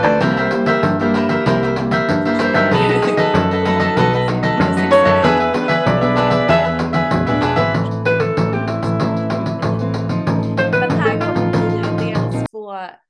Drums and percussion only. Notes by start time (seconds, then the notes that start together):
0.03 pandeiro
0.21 pandeiro
0.37 pandeiro
0.51 pandeiro
0.66 pandeiro
0.83 pandeiro
0.99 pandeiro
1.14 pandeiro
1.29 pandeiro
1.46 pandeiro
1.63 pandeiro
1.76 pandeiro
1.91 pandeiro
2.09 pandeiro
2.25 pandeiro
2.39 pandeiro
2.54 pandeiro
2.71 pandeiro
2.89 pandeiro
3.02 pandeiro
3.17 pandeiro
3.35 pandeiro
3.51 pandeiro
3.65 pandeiro
3.80 pandeiro
3.97 pandeiro
4.13 pandeiro
4.28 pandeiro
4.43 pandeiro
4.61 pandeiro
4.77 pandeiro
4.91 pandeiro
5.07 pandeiro
5.24 pandeiro
5.40 pandeiro
5.54 pandeiro
5.69 pandeiro
5.87 pandeiro
6.03 pandeiro
6.17 pandeiro
6.31 pandeiro
6.49 pandeiro
6.65 pandeiro
6.79 pandeiro
6.94 pandeiro
7.11 pandeiro
7.27 pandeiro
7.42 pandeiro
7.57 pandeiro
7.74 pandeiro
7.91 pandeiro
8.05 pandeiro
8.20 pandeiro
8.37 pandeiro
8.53 pandeiro
8.68 pandeiro
8.83 pandeiro
9.00 pandeiro
9.17 pandeiro
9.30 pandeiro
9.46 pandeiro
9.62 pandeiro
9.79 pandeiro
9.94 pandeiro
10.09 pandeiro
10.27 pandeiro
10.43 pandeiro
10.57 pandeiro
10.73 pandeiro
10.90 pandeiro
11.06 pandeiro
11.21 pandeiro
11.36 pandeiro
11.53 pandeiro
11.69 pandeiro
11.83 pandeiro
11.98 pandeiro
12.15 pandeiro
12.31 pandeiro